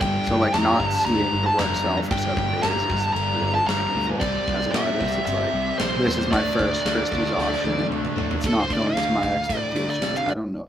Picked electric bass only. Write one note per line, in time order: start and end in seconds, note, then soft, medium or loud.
0.01 0.17 G1 loud
0.28 0.44 G1 loud
0.54 0.70 F2 loud
0.80 0.96 G1 medium
1.06 1.23 D2 medium
1.33 1.49 G1 medium
1.59 1.75 F1 loud
1.84 2.01 F2 medium
2.11 2.27 G1 loud
2.37 2.54 G1 loud
2.64 2.81 G1 medium
2.90 3.07 G1 medium
3.16 3.32 G1 medium
3.42 3.59 G1 loud
3.68 3.85 G1 medium
3.95 4.12 D2 medium
4.21 4.38 C2 loud
4.47 4.64 C2 medium
4.74 4.91 A#2 medium
5.01 5.17 C2 medium
5.27 5.44 G1 medium
5.54 5.70 C2 loud
5.80 5.97 A#1 loud
6.07 6.32 E2 loud
6.32 6.49 D2 loud
6.59 6.76 D2 loud
6.85 7.02 D2 medium
7.12 7.29 D2 medium
7.37 7.54 D2 loud
7.64 7.81 D2 medium
7.90 8.07 D2 medium
8.17 8.34 A2 loud
8.44 8.65 D2 loud
8.70 8.92 D2 medium
8.97 9.18 D2 medium
9.23 9.44 D2 medium
9.49 9.71 A2 loud
9.74 9.96 D3 medium
10.02 10.23 C3 medium
10.27 10.35 D3 medium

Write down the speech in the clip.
So, like, not seeing the work sell for seven days is really painful as an artist. It's like, this is my first Christie's auction. It's not going to my expectations. I don't know.